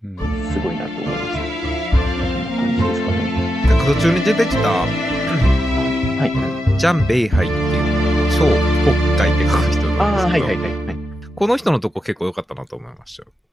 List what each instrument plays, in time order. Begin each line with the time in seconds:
0.20 double bass section D2, french horn section F3 D4, cello section A3, viola section A4 D5, violin section A4 F5, taiko
0.50 double bass section D2, viola section A4 C5
1.06 double bass section D2, cello section F4, viola section A4 D5, violin section F5
1.34 double bass section D2, cello section E4, viola section A4 C5, violin section E5
1.63 double bass section D2, viola section A4 D5
1.92 double bass section F2, french horn section C4, cello section D4, viola section A4 C5, violin section D5, taiko
2.21 double bass section F2, cello section C4, viola section A4 A#4, violin section C5
2.50 cello section A#3, violin section A#4
2.78 double bass section F2, cello section A3, violin section A4, viola section A4 C5
3.07 double bass section F2, viola section A4 A#4
3.36 double bass section F2, viola section A4 C5
3.63 double bass section A1, french horn section E3, cello section E4, viola section A4 C5, violin section E5, taiko
3.94 double bass section A1, cello section D4, viola section A4 A#4, violin section D5
4.52 double bass section A1, cello section C4, viola section A4 C5, violin section C5
4.82 double bass section A1, cello section D4, viola section A4 A#4, violin section D5
5.11 double bass section A1, viola section A4 C5
5.41 double bass section C2, french horn section G3 C4, cello section E4, viola section G4 C5, violin section E5, taiko
5.72 double bass section C2, viola section G4 A#4
6.03 taiko low-mid
6.34 double bass section C2, viola section G4 C5
6.67 double bass section C2, viola section G4 A#4, taiko low-mid
7.00 double bass section C2, viola section G4 C5, taiko low-mid
7.33 double bass section D2, french horn section F3 D4, cello section D4, viola section F4 A4, violin section D5, taiko low